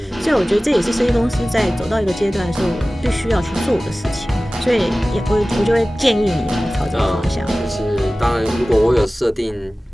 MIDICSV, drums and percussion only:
0, 0, Header, 1, 2, 480
1, 0, Start_track
1, 0, Key_signature, 5, "major"
1, 0, Tempo, 492207
1, 1061, Time_signature, 4, 2, 24, 8
1, 8827, End_track
2, 0, Start_track
2, 0, Title_t, "Drums"
2, 106, Note_on_c, 9, 38, 51
2, 204, Note_off_c, 9, 38, 0
2, 223, Note_on_c, 9, 38, 58
2, 320, Note_off_c, 9, 38, 0
2, 340, Note_on_c, 9, 38, 64
2, 438, Note_off_c, 9, 38, 0
2, 458, Note_on_c, 9, 38, 56
2, 556, Note_off_c, 9, 38, 0
2, 700, Note_on_c, 9, 38, 78
2, 798, Note_off_c, 9, 38, 0
2, 821, Note_on_c, 9, 38, 86
2, 918, Note_off_c, 9, 38, 0
2, 935, Note_on_c, 9, 38, 79
2, 1033, Note_off_c, 9, 38, 0
2, 1058, Note_on_c, 9, 42, 67
2, 1059, Note_on_c, 9, 36, 96
2, 1155, Note_off_c, 9, 42, 0
2, 1157, Note_off_c, 9, 36, 0
2, 1289, Note_on_c, 9, 42, 74
2, 1300, Note_on_c, 9, 36, 80
2, 1305, Note_on_c, 9, 54, 37
2, 1313, Note_on_c, 9, 63, 71
2, 1387, Note_off_c, 9, 42, 0
2, 1397, Note_off_c, 9, 36, 0
2, 1402, Note_off_c, 9, 54, 0
2, 1411, Note_off_c, 9, 63, 0
2, 1538, Note_on_c, 9, 42, 106
2, 1540, Note_on_c, 9, 38, 106
2, 1543, Note_on_c, 9, 39, 88
2, 1543, Note_on_c, 9, 54, 83
2, 1636, Note_off_c, 9, 42, 0
2, 1638, Note_off_c, 9, 38, 0
2, 1640, Note_off_c, 9, 39, 0
2, 1640, Note_off_c, 9, 54, 0
2, 1669, Note_on_c, 9, 62, 25
2, 1669, Note_on_c, 9, 63, 55
2, 1767, Note_off_c, 9, 62, 0
2, 1767, Note_off_c, 9, 63, 0
2, 1772, Note_on_c, 9, 54, 52
2, 1784, Note_on_c, 9, 42, 62
2, 1784, Note_on_c, 9, 64, 47
2, 1869, Note_off_c, 9, 54, 0
2, 1881, Note_off_c, 9, 64, 0
2, 1882, Note_off_c, 9, 42, 0
2, 2023, Note_on_c, 9, 54, 59
2, 2028, Note_on_c, 9, 42, 68
2, 2035, Note_on_c, 9, 62, 29
2, 2035, Note_on_c, 9, 64, 60
2, 2120, Note_off_c, 9, 54, 0
2, 2126, Note_off_c, 9, 42, 0
2, 2132, Note_off_c, 9, 62, 0
2, 2132, Note_off_c, 9, 64, 0
2, 2264, Note_on_c, 9, 42, 69
2, 2267, Note_on_c, 9, 54, 52
2, 2362, Note_off_c, 9, 42, 0
2, 2365, Note_off_c, 9, 54, 0
2, 2398, Note_on_c, 9, 63, 67
2, 2496, Note_off_c, 9, 63, 0
2, 2498, Note_on_c, 9, 39, 102
2, 2498, Note_on_c, 9, 54, 110
2, 2507, Note_on_c, 9, 42, 78
2, 2509, Note_on_c, 9, 38, 98
2, 2596, Note_off_c, 9, 39, 0
2, 2596, Note_off_c, 9, 54, 0
2, 2604, Note_off_c, 9, 42, 0
2, 2607, Note_off_c, 9, 38, 0
2, 2625, Note_on_c, 9, 38, 36
2, 2635, Note_on_c, 9, 63, 62
2, 2722, Note_off_c, 9, 38, 0
2, 2732, Note_off_c, 9, 63, 0
2, 2738, Note_on_c, 9, 46, 51
2, 2740, Note_on_c, 9, 36, 75
2, 2740, Note_on_c, 9, 54, 62
2, 2836, Note_off_c, 9, 46, 0
2, 2837, Note_off_c, 9, 36, 0
2, 2837, Note_off_c, 9, 54, 0
2, 2979, Note_on_c, 9, 42, 69
2, 2980, Note_on_c, 9, 54, 28
2, 2981, Note_on_c, 9, 36, 91
2, 3076, Note_off_c, 9, 42, 0
2, 3077, Note_off_c, 9, 54, 0
2, 3079, Note_off_c, 9, 36, 0
2, 3217, Note_on_c, 9, 42, 67
2, 3224, Note_on_c, 9, 36, 79
2, 3234, Note_on_c, 9, 63, 63
2, 3315, Note_off_c, 9, 42, 0
2, 3322, Note_off_c, 9, 36, 0
2, 3331, Note_off_c, 9, 63, 0
2, 3347, Note_on_c, 9, 38, 32
2, 3444, Note_off_c, 9, 38, 0
2, 3465, Note_on_c, 9, 42, 107
2, 3467, Note_on_c, 9, 38, 111
2, 3468, Note_on_c, 9, 39, 86
2, 3468, Note_on_c, 9, 54, 94
2, 3481, Note_on_c, 9, 62, 28
2, 3562, Note_off_c, 9, 42, 0
2, 3565, Note_off_c, 9, 38, 0
2, 3566, Note_off_c, 9, 39, 0
2, 3566, Note_off_c, 9, 54, 0
2, 3579, Note_off_c, 9, 62, 0
2, 3598, Note_on_c, 9, 62, 23
2, 3598, Note_on_c, 9, 63, 55
2, 3696, Note_off_c, 9, 62, 0
2, 3696, Note_off_c, 9, 63, 0
2, 3703, Note_on_c, 9, 42, 63
2, 3703, Note_on_c, 9, 54, 49
2, 3711, Note_on_c, 9, 64, 54
2, 3800, Note_off_c, 9, 54, 0
2, 3801, Note_off_c, 9, 42, 0
2, 3808, Note_off_c, 9, 64, 0
2, 3946, Note_on_c, 9, 62, 30
2, 3946, Note_on_c, 9, 64, 63
2, 3947, Note_on_c, 9, 36, 70
2, 3947, Note_on_c, 9, 54, 55
2, 3948, Note_on_c, 9, 42, 69
2, 4043, Note_off_c, 9, 62, 0
2, 4043, Note_off_c, 9, 64, 0
2, 4045, Note_off_c, 9, 36, 0
2, 4045, Note_off_c, 9, 54, 0
2, 4046, Note_off_c, 9, 42, 0
2, 4183, Note_on_c, 9, 42, 69
2, 4184, Note_on_c, 9, 38, 34
2, 4185, Note_on_c, 9, 36, 87
2, 4200, Note_on_c, 9, 54, 54
2, 4281, Note_off_c, 9, 42, 0
2, 4282, Note_off_c, 9, 36, 0
2, 4282, Note_off_c, 9, 38, 0
2, 4297, Note_off_c, 9, 54, 0
2, 4299, Note_on_c, 9, 63, 64
2, 4396, Note_off_c, 9, 63, 0
2, 4419, Note_on_c, 9, 62, 28
2, 4420, Note_on_c, 9, 39, 110
2, 4420, Note_on_c, 9, 54, 107
2, 4424, Note_on_c, 9, 38, 50
2, 4517, Note_off_c, 9, 39, 0
2, 4517, Note_off_c, 9, 54, 0
2, 4517, Note_off_c, 9, 62, 0
2, 4522, Note_off_c, 9, 38, 0
2, 4537, Note_on_c, 9, 63, 65
2, 4547, Note_on_c, 9, 38, 58
2, 4635, Note_off_c, 9, 63, 0
2, 4644, Note_off_c, 9, 38, 0
2, 4660, Note_on_c, 9, 38, 76
2, 4666, Note_on_c, 9, 54, 61
2, 4758, Note_off_c, 9, 38, 0
2, 4764, Note_off_c, 9, 54, 0
2, 4779, Note_on_c, 9, 38, 83
2, 4877, Note_off_c, 9, 38, 0
2, 4899, Note_on_c, 9, 36, 85
2, 4901, Note_on_c, 9, 42, 72
2, 4903, Note_on_c, 9, 54, 27
2, 4997, Note_off_c, 9, 36, 0
2, 4998, Note_off_c, 9, 42, 0
2, 5001, Note_off_c, 9, 54, 0
2, 5018, Note_on_c, 9, 62, 30
2, 5115, Note_off_c, 9, 62, 0
2, 5123, Note_on_c, 9, 42, 67
2, 5137, Note_on_c, 9, 36, 70
2, 5147, Note_on_c, 9, 63, 67
2, 5220, Note_off_c, 9, 42, 0
2, 5235, Note_off_c, 9, 36, 0
2, 5244, Note_off_c, 9, 63, 0
2, 5256, Note_on_c, 9, 38, 30
2, 5353, Note_off_c, 9, 38, 0
2, 5372, Note_on_c, 9, 42, 100
2, 5374, Note_on_c, 9, 38, 114
2, 5381, Note_on_c, 9, 39, 89
2, 5381, Note_on_c, 9, 54, 88
2, 5390, Note_on_c, 9, 62, 29
2, 5470, Note_off_c, 9, 42, 0
2, 5472, Note_off_c, 9, 38, 0
2, 5478, Note_off_c, 9, 39, 0
2, 5478, Note_off_c, 9, 54, 0
2, 5488, Note_off_c, 9, 62, 0
2, 5502, Note_on_c, 9, 62, 24
2, 5502, Note_on_c, 9, 63, 53
2, 5600, Note_off_c, 9, 62, 0
2, 5600, Note_off_c, 9, 63, 0
2, 5610, Note_on_c, 9, 54, 51
2, 5611, Note_on_c, 9, 64, 48
2, 5614, Note_on_c, 9, 42, 58
2, 5708, Note_off_c, 9, 54, 0
2, 5709, Note_off_c, 9, 64, 0
2, 5711, Note_off_c, 9, 42, 0
2, 5860, Note_on_c, 9, 62, 30
2, 5860, Note_on_c, 9, 64, 58
2, 5862, Note_on_c, 9, 42, 72
2, 5862, Note_on_c, 9, 54, 53
2, 5958, Note_off_c, 9, 62, 0
2, 5958, Note_off_c, 9, 64, 0
2, 5959, Note_off_c, 9, 42, 0
2, 5959, Note_off_c, 9, 54, 0
2, 5984, Note_on_c, 9, 62, 33
2, 6081, Note_off_c, 9, 62, 0
2, 6108, Note_on_c, 9, 54, 54
2, 6109, Note_on_c, 9, 42, 72
2, 6110, Note_on_c, 9, 38, 32
2, 6205, Note_off_c, 9, 54, 0
2, 6206, Note_off_c, 9, 42, 0
2, 6208, Note_off_c, 9, 38, 0
2, 6221, Note_on_c, 9, 63, 60
2, 6319, Note_off_c, 9, 63, 0
2, 6334, Note_on_c, 9, 39, 106
2, 6334, Note_on_c, 9, 54, 103
2, 6350, Note_on_c, 9, 42, 74
2, 6353, Note_on_c, 9, 38, 97
2, 6431, Note_off_c, 9, 39, 0
2, 6431, Note_off_c, 9, 54, 0
2, 6447, Note_off_c, 9, 42, 0
2, 6450, Note_off_c, 9, 38, 0
2, 6457, Note_on_c, 9, 63, 61
2, 6476, Note_on_c, 9, 38, 35
2, 6555, Note_off_c, 9, 63, 0
2, 6573, Note_off_c, 9, 38, 0
2, 6580, Note_on_c, 9, 36, 82
2, 6582, Note_on_c, 9, 54, 60
2, 6584, Note_on_c, 9, 42, 67
2, 6677, Note_off_c, 9, 36, 0
2, 6679, Note_off_c, 9, 54, 0
2, 6681, Note_off_c, 9, 42, 0
2, 6811, Note_on_c, 9, 54, 27
2, 6820, Note_on_c, 9, 36, 87
2, 6821, Note_on_c, 9, 42, 76
2, 6909, Note_off_c, 9, 54, 0
2, 6918, Note_off_c, 9, 36, 0
2, 6918, Note_off_c, 9, 42, 0
2, 7049, Note_on_c, 9, 42, 63
2, 7049, Note_on_c, 9, 54, 35
2, 7052, Note_on_c, 9, 63, 62
2, 7059, Note_on_c, 9, 36, 81
2, 7146, Note_off_c, 9, 42, 0
2, 7146, Note_off_c, 9, 54, 0
2, 7149, Note_off_c, 9, 63, 0
2, 7156, Note_off_c, 9, 36, 0
2, 7295, Note_on_c, 9, 39, 81
2, 7295, Note_on_c, 9, 54, 89
2, 7296, Note_on_c, 9, 42, 109
2, 7299, Note_on_c, 9, 38, 113
2, 7393, Note_off_c, 9, 39, 0
2, 7393, Note_off_c, 9, 54, 0
2, 7394, Note_off_c, 9, 42, 0
2, 7396, Note_off_c, 9, 38, 0
2, 7415, Note_on_c, 9, 62, 23
2, 7415, Note_on_c, 9, 63, 54
2, 7512, Note_off_c, 9, 62, 0
2, 7512, Note_off_c, 9, 63, 0
2, 7525, Note_on_c, 9, 54, 50
2, 7530, Note_on_c, 9, 64, 50
2, 7537, Note_on_c, 9, 42, 58
2, 7622, Note_off_c, 9, 54, 0
2, 7627, Note_off_c, 9, 64, 0
2, 7635, Note_off_c, 9, 42, 0
2, 7770, Note_on_c, 9, 64, 63
2, 7774, Note_on_c, 9, 54, 55
2, 7783, Note_on_c, 9, 36, 67
2, 7785, Note_on_c, 9, 42, 66
2, 7867, Note_off_c, 9, 64, 0
2, 7872, Note_off_c, 9, 54, 0
2, 7881, Note_off_c, 9, 36, 0
2, 7883, Note_off_c, 9, 42, 0
2, 8020, Note_on_c, 9, 54, 56
2, 8022, Note_on_c, 9, 36, 80
2, 8024, Note_on_c, 9, 42, 61
2, 8025, Note_on_c, 9, 38, 32
2, 8118, Note_off_c, 9, 54, 0
2, 8119, Note_off_c, 9, 36, 0
2, 8122, Note_off_c, 9, 42, 0
2, 8123, Note_off_c, 9, 38, 0
2, 8128, Note_on_c, 9, 63, 63
2, 8226, Note_off_c, 9, 63, 0
2, 8251, Note_on_c, 9, 62, 26
2, 8255, Note_on_c, 9, 39, 98
2, 8255, Note_on_c, 9, 54, 106
2, 8269, Note_on_c, 9, 42, 69
2, 8272, Note_on_c, 9, 38, 94
2, 8349, Note_off_c, 9, 62, 0
2, 8352, Note_off_c, 9, 39, 0
2, 8352, Note_off_c, 9, 54, 0
2, 8366, Note_off_c, 9, 42, 0
2, 8369, Note_off_c, 9, 38, 0
2, 8378, Note_on_c, 9, 62, 29
2, 8378, Note_on_c, 9, 63, 64
2, 8476, Note_off_c, 9, 62, 0
2, 8476, Note_off_c, 9, 63, 0
2, 8502, Note_on_c, 9, 36, 71
2, 8506, Note_on_c, 9, 42, 69
2, 8508, Note_on_c, 9, 54, 65
2, 8600, Note_off_c, 9, 36, 0
2, 8604, Note_off_c, 9, 42, 0
2, 8606, Note_off_c, 9, 54, 0
2, 8740, Note_on_c, 9, 54, 27
2, 8745, Note_on_c, 9, 36, 91
2, 8747, Note_on_c, 9, 42, 77
2, 8827, Note_off_c, 9, 36, 0
2, 8827, Note_off_c, 9, 42, 0
2, 8827, Note_off_c, 9, 54, 0
2, 8827, End_track
0, 0, End_of_file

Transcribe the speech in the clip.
所以我觉得这也是设计公司在走到一个阶段的时候必须要去做的事情所以，我我就会建议你哦朝这个方向。就是当然，如果我有设定